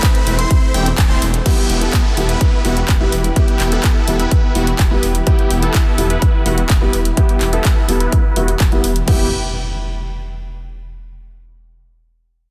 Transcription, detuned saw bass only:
0.27 0.45 E1 medium
0.74 0.92 E1 medium
0.98 1.16 D1 medium
1.22 1.40 E1 loud
1.70 1.88 E1 loud
2.17 2.35 E1 medium
2.65 2.83 E1 medium
2.89 3.07 E1 medium
3.12 3.30 E1 medium
3.60 3.78 E1 loud
4.08 4.26 E1 medium
4.55 4.73 E1 medium
4.79 4.97 E1 medium
5.03 5.21 E1 medium
5.50 5.68 E1 loud
5.98 6.16 E1 medium
6.46 6.64 E1 medium
6.70 6.88 E1 medium
6.93 7.11 E1 medium
7.41 7.59 E1 loud
7.89 8.07 E1 medium
8.36 8.54 E1 medium
8.60 8.78 E1 medium
8.84 9.02 E1 medium
9.08 9.30 E1 medium

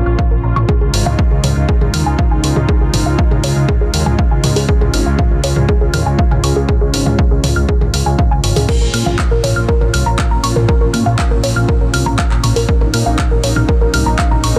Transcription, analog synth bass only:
0.06 0.16 A#1 medium
0.31 0.41 A#1 medium
0.44 0.53 A#1 loud
0.56 0.66 A#1 medium
0.81 0.91 C#2 medium
0.94 1.03 G#1 loud
1.06 1.16 C#2 medium
1.31 1.41 C#2 medium
1.44 1.53 C#2 loud
1.56 1.66 C#2 medium
1.81 1.91 C#2 medium
1.94 2.03 D#2 medium
2.06 2.16 C#2 medium
2.31 2.41 C#2 medium
2.44 2.53 C#2 loud
2.56 2.66 C#2 medium
2.81 2.91 C#2 medium
2.94 3.03 G#1 loud
3.06 3.16 C#2 medium
3.31 3.41 C#2 medium
3.44 3.53 C#2 medium
3.56 3.66 C#2 medium
3.81 3.91 C#2 medium
3.94 4.03 D#2 medium
4.06 4.16 C#2 medium
4.31 4.41 C#2 medium
4.44 4.53 C#2 loud
4.56 4.66 C#2 medium
4.81 4.91 C#2 medium
4.94 5.03 G#1 loud
5.06 5.16 C#2 medium
5.31 5.41 C#2 medium
5.44 5.53 C#2 loud
5.56 5.66 C#2 medium
5.81 5.91 C#2 medium
5.94 6.03 D#2 loud
6.06 6.16 C#2 medium
6.31 6.41 C#2 medium
6.44 6.53 C#2 loud
6.56 6.66 C#2 medium
6.81 6.91 C#2 medium
6.94 7.03 G#1 loud
7.06 7.16 C#2 medium
7.31 7.41 C#2 medium
7.44 7.53 C#2 loud
7.56 7.66 C#2 medium
7.81 7.91 C#2 medium
7.94 8.03 C#2 medium
8.06 8.16 C#2 medium
8.31 8.41 C#2 medium
8.44 8.53 G#1 loud
8.56 8.66 C#2 medium
8.81 8.91 A#1 medium
8.94 9.03 A#2 loud
9.06 9.16 A#1 medium
9.31 9.41 A#1 medium
9.44 9.53 A#1 loud
9.56 9.66 A#1 medium
9.81 9.91 A#1 medium
9.94 10.03 C2 medium
10.06 10.16 A#1 medium
10.31 10.41 A#1 medium
10.44 10.53 A#1 loud
10.56 10.66 A#1 medium
10.81 10.91 A#1 medium
10.94 11.03 A#2 loud
11.06 11.16 A#1 medium
11.31 11.41 A#1 medium
11.44 11.53 A#1 loud
11.56 11.66 A#1 medium
11.81 11.91 A#1 medium
11.94 12.03 C2 medium
12.06 12.16 A#1 medium
12.31 12.41 A#1 medium
12.44 12.53 A#1 loud
12.56 12.66 A#1 medium
12.81 12.91 A#1 medium
12.94 13.03 A#2 loud
13.06 13.16 A#1 medium
13.31 13.41 A#1 medium
13.44 13.53 A#1 loud
13.56 13.66 A#1 medium
13.81 13.91 A#1 medium
13.94 14.03 C2 loud
14.06 14.16 A#1 medium
14.31 14.41 A#1 medium
14.44 14.53 A#1 loud

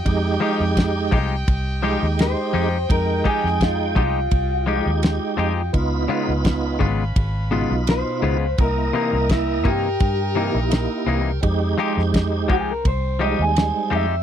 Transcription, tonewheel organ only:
0.05 1.18 G#3 loud
0.05 1.19 D#4 medium
0.05 1.19 G4 loud
1.82 2.68 G#3 medium
1.82 2.69 D#4 medium
1.82 2.69 G4 medium
2.89 4.02 G#3 medium
2.89 4.03 D#4 medium
2.89 4.03 G5 medium
4.66 5.53 G#3 medium
4.66 5.53 D#4 medium
4.66 5.53 G4 medium
5.73 6.87 B3 loud
5.73 6.87 D#4 medium
5.73 6.87 F4 loud
7.51 8.37 B2 medium
7.51 8.37 D#4 medium
7.51 8.37 F4 medium
8.58 9.71 A#3 medium
8.58 9.72 E4 medium
8.58 9.72 D#5 medium
10.36 11.22 A#3 medium
10.36 11.22 D#4 medium
10.36 11.22 E4 medium
11.42 12.56 G#3 loud
11.42 12.56 D#4 medium
11.42 12.56 G4 loud
13.20 14.06 G3 medium
13.20 14.06 G#3 medium
13.20 14.06 D#4 medium

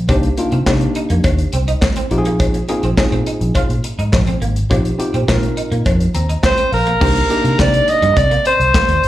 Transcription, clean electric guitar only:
0.09 0.21 C4 medium
0.38 muted clean electric guitar stroke soft
0.52 0.64 C4 medium
0.67 muted clean electric guitar stroke soft
0.96 1.08 D#4 medium
1.10 1.22 A#3 medium
1.25 muted clean electric guitar stroke soft
1.54 1.65 C4 medium
1.68 1.80 D#4 medium
1.97 2.09 C4 medium
2.11 muted clean electric guitar stroke soft
2.26 2.38 A#3 medium
2.55 muted clean electric guitar stroke soft
2.69 2.81 A#3 medium
2.84 2.95 C4 medium
2.98 muted clean electric guitar stroke soft
3.12 3.24 C4 medium
3.27 3.39 D#4 medium
3.56 3.67 F4 medium
3.85 muted clean electric guitar stroke soft
3.99 4.11 D#4 medium
4.13 muted clean electric guitar stroke soft
4.28 4.39 C4 medium
4.42 4.54 A#3 medium
4.71 4.83 A#3 medium
5.00 muted clean electric guitar stroke soft
5.14 5.26 C4 medium
5.29 muted clean electric guitar stroke soft
5.57 5.69 D#4 medium
5.72 5.84 A#3 medium
5.86 muted clean electric guitar stroke soft
6.15 6.27 C4 medium
6.29 6.41 D#4 medium
6.58 6.70 C4 medium
6.73 muted clean electric guitar stroke soft
6.87 6.99 A#3 medium
7.01 7.13 C4 medium
7.30 7.42 A#3 medium
7.45 muted clean electric guitar stroke soft
7.59 7.71 C4 medium
7.88 muted clean electric guitar stroke soft
8.02 8.14 G3 medium
8.17 muted clean electric guitar stroke soft
8.31 8.43 A#3 medium
8.46 8.58 C4 medium
8.75 8.86 A#3 medium
8.89 muted clean electric guitar stroke soft

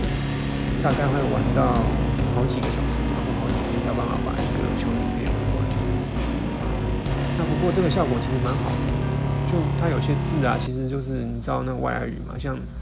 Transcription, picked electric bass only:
0.04 0.72 C#1 medium
0.90 1.24 E1 medium
1.33 1.67 G#1 medium
1.75 2.10 A#1 medium
2.18 2.53 G#1 medium
2.63 3.32 A#1 medium
3.49 4.19 C#1 medium
4.38 5.09 F#1 medium
5.26 5.98 G#1 medium
6.16 6.52 A#1 medium
6.60 6.97 G#1 medium
7.06 10.66 C#1 medium

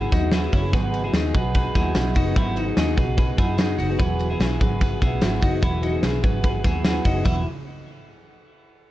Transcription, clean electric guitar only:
0.00 0.12 E4 medium
0.00 0.12 G#4 medium
0.13 0.33 D#4 medium
0.13 0.33 F#4 medium
0.33 0.52 E4 medium
0.33 0.53 G#4 medium
0.53 0.74 C#4 medium
0.53 0.73 E4 medium
0.74 1.02 G#4 medium
0.74 1.02 B4 loud
1.04 1.14 E4 medium
1.04 1.13 G#4 medium
1.15 1.35 D#4 medium
1.15 1.35 G#4 medium
1.35 1.55 G#4 medium
1.35 1.55 B4 medium
1.56 1.75 G#4 medium
1.56 1.76 B4 medium
1.76 2.14 E4 medium
1.76 2.14 G#4 medium
2.16 2.37 D#4 medium
2.16 2.36 F#4 medium
2.37 2.57 B3 medium
2.37 2.57 E4 loud
2.57 2.76 D#4 medium
2.57 2.77 F#4 medium
2.77 2.98 D#4 medium
2.77 2.97 G#4 medium
2.97 3.17 G#4 medium
2.97 3.16 B4 medium
3.18 3.37 G#4 medium
3.18 3.38 B4 medium
3.38 3.59 E4 medium
3.38 3.57 G#4 medium
3.58 3.78 D#4 medium
3.58 3.78 G#4 medium
3.79 4.00 D#4 medium
3.79 3.99 F#4 medium
3.99 4.28 G#4 medium
3.99 4.28 B4 loud
4.30 4.40 E4 medium
4.30 4.39 G#4 medium
4.41 4.60 E4 medium
4.41 4.60 G#4 medium
4.61 4.81 G#4 medium
4.61 4.80 B4 medium
4.81 5.01 G#4 medium
4.81 5.01 B4 medium
5.02 5.40 E4 medium
5.02 5.40 G#4 medium
5.42 5.63 D#4 medium
5.42 5.63 F#4 medium
5.63 5.82 B3 medium
5.63 5.83 E4 loud
5.83 6.03 D#4 medium
5.83 6.03 F#4 medium
6.03 6.23 E4 medium
6.03 6.24 G#4 medium
6.24 6.44 G#4 medium
6.24 6.43 B4 medium
6.44 6.64 G#4 medium
6.44 6.65 B4 medium
6.65 6.84 E4 medium
6.65 6.84 G#4 medium
6.85 7.06 E4 medium
6.85 7.05 G#4 medium
7.05 7.26 D#4 medium
7.05 7.25 F#4 medium
7.25 7.44 E4 medium

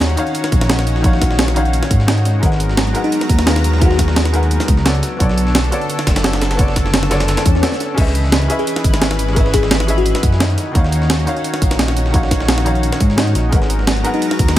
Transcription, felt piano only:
0.00 0.14 D#3 loud
0.00 0.15 D#4 medium
0.00 0.16 F#4 medium
0.00 0.16 C#5 medium
0.00 0.17 F5 loud
0.16 0.26 D#3 loud
0.16 0.26 D#4 medium
0.16 0.27 F#4 medium
0.16 0.27 C#5 medium
0.16 0.28 F5 loud
0.68 0.99 D#3 medium
0.68 1.01 D#4 medium
0.68 1.02 F#4 medium
0.68 1.03 C#5 medium
0.68 1.03 D#5 medium
1.01 1.52 D#3 loud
1.01 1.53 D#4 medium
1.01 1.54 F#4 medium
1.06 1.55 C#5 medium
1.06 1.56 F5 loud
1.54 1.64 D#3 loud
1.54 1.65 D#4 medium
1.54 1.65 F#4 medium
1.54 1.66 C#5 medium
1.54 1.66 F5 loud
2.06 2.40 D#3 medium
2.06 2.39 D#4 medium
2.06 2.41 F#4 medium
2.06 2.41 C#5 medium
2.06 2.42 D#5 medium
2.39 2.91 G#3 loud
2.39 2.92 D#4 medium
2.39 2.93 A#4 medium
2.44 2.93 B4 medium
2.44 2.94 F#5 loud
2.93 3.03 G#3 loud
2.93 3.04 D#4 medium
2.93 3.04 A#4 medium
2.93 3.04 B4 medium
2.93 3.05 F#5 loud
3.45 3.77 G#3 medium
3.45 3.78 D#4 medium
3.45 3.80 A#4 medium
3.45 3.80 B4 medium
3.45 3.80 F5 medium
3.78 4.30 G#3 loud
3.78 4.31 D#4 medium
3.78 4.32 A#4 medium
3.83 4.33 B4 medium
3.83 4.33 F#5 loud
4.32 4.42 G#3 loud
4.32 4.43 D#4 medium
4.32 4.43 A#4 medium
4.32 4.43 B4 medium
4.32 4.44 F#5 loud
4.84 5.15 B3 medium
4.84 5.17 F#4 medium
4.84 5.18 A4 medium
4.84 5.19 C#5 medium
4.84 5.19 D5 medium
5.17 5.69 B3 loud
5.17 5.70 F#4 medium
5.17 5.70 A4 medium
5.22 5.71 C#5 medium
5.22 5.72 D5 loud
5.70 5.81 B3 loud
5.70 5.81 F#4 medium
5.70 5.82 A4 medium
5.70 5.82 C#5 medium
5.70 5.82 D5 loud
6.22 6.54 B3 medium
6.22 6.56 F#4 medium
6.22 6.57 A4 medium
6.22 6.57 C#5 medium
6.22 6.58 D5 medium
6.55 7.07 B3 loud
6.55 7.08 F#4 medium
6.55 7.09 A4 medium
6.61 7.10 C#5 medium
6.61 7.11 D5 loud
7.09 7.19 B3 loud
7.09 7.20 F#4 medium
7.09 7.20 A4 medium
7.09 7.21 C#5 medium
7.09 7.21 D5 loud
7.61 7.95 B3 medium
7.61 7.95 F#4 medium
7.61 7.96 A4 medium
7.61 7.96 C#5 medium
7.61 7.97 D5 medium
7.94 8.46 C#4 loud
7.94 8.47 G#4 medium
7.94 8.48 B4 medium
8.00 8.49 D#5 medium
8.00 8.50 E5 loud
8.48 8.58 C#4 loud
8.48 8.59 G#4 medium
8.48 8.59 B4 medium
8.48 8.60 D#5 medium
8.48 8.60 E5 loud
9.00 9.31 C#4 medium
9.00 9.33 G#4 medium
9.00 9.34 B4 medium
9.00 9.35 D#5 medium
9.00 9.35 E5 medium
9.33 9.85 C#4 loud
9.33 9.86 G#4 medium
9.33 9.87 B4 medium
9.38 9.87 D#5 medium
9.38 9.88 E5 loud
9.87 9.97 C#4 loud
9.87 9.97 G#4 medium
9.87 9.98 B4 medium
9.87 9.98 D#5 medium
9.87 9.99 E5 loud
10.39 10.70 D#3 medium
10.39 10.72 D#4 medium
10.39 10.73 F#4 medium
10.39 10.74 C#5 medium
10.39 10.74 D#5 medium
10.72 11.23 D#3 loud
10.72 11.24 D#4 medium
10.72 11.25 F#4 medium
10.77 11.26 C#5 medium
10.77 11.27 F5 loud
11.25 11.36 D#3 loud
11.25 11.36 D#4 medium
11.25 11.36 F#4 medium
11.25 11.37 C#5 medium
11.25 11.37 F5 loud
11.78 12.09 D#3 medium
11.78 12.11 D#4 medium
11.78 12.12 F#4 medium
11.78 12.12 C#5 medium
11.78 12.13 D#5 medium
12.10 12.62 D#3 loud
12.10 12.63 D#4 medium
12.10 12.64 F#4 medium
12.16 12.65 C#5 medium
12.16 12.66 F5 loud
12.64 12.74 D#3 loud
12.64 12.75 D#4 medium
12.64 12.75 F#4 medium
12.64 12.76 C#5 medium
12.64 12.76 F5 loud
13.16 13.50 D#3 medium
13.16 13.49 D#4 medium
13.16 13.51 F#4 medium
13.16 13.51 C#5 medium
13.16 13.52 D#5 medium
13.49 14.01 G#3 loud
13.49 14.02 D#4 medium
13.49 14.03 A#4 medium
13.54 14.04 B4 medium
13.54 14.04 F#5 loud
14.03 14.13 G#3 loud
14.03 14.13 D#4 medium
14.03 14.14 A#4 loud
14.03 14.14 B4 medium
14.03 14.15 F#5 loud
14.55 14.59 G#3 medium
14.55 14.59 D#4 medium

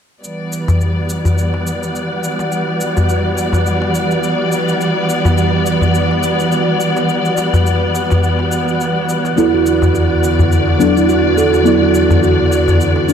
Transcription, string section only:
0.23 9.34 E3 medium
0.23 9.34 G3 medium
0.23 13.13 B3 medium
0.23 9.34 D5 medium
9.38 13.13 E2 medium
9.38 13.13 D3 medium
9.38 13.13 F#4 medium
9.38 13.13 D5 medium

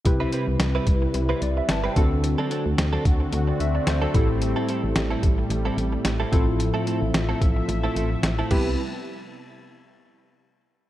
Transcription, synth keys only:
0.05 0.83 C3 medium
0.05 1.92 C4 medium
0.05 1.93 E4 medium
0.05 1.93 G4 medium
0.05 1.93 B4 medium
1.43 1.56 D5 medium
1.58 1.69 E5 medium
1.70 1.84 A5 medium
1.85 2.11 G5 medium
1.96 2.74 D3 medium
1.96 3.56 C4 medium
1.96 3.57 D4 medium
1.96 3.57 F#4 medium
1.96 3.31 A4 medium
3.48 3.60 D5 medium
3.61 3.74 E5 medium
3.76 3.87 D5 medium
3.88 4.02 C5 medium
4.03 4.15 A4 medium
4.14 4.92 A2 medium
4.14 6.28 C4 medium
4.14 6.29 E4 medium
4.14 6.29 G4 medium
4.14 6.30 A4 medium
6.32 7.11 A2 medium
6.32 8.46 C4 medium
6.32 8.47 E4 medium
6.32 8.47 F4 medium
6.32 8.48 A4 medium
8.51 8.76 C2 medium
8.51 8.76 C4 medium
8.51 8.76 E4 medium
8.51 8.76 G4 medium
8.51 8.76 B4 medium

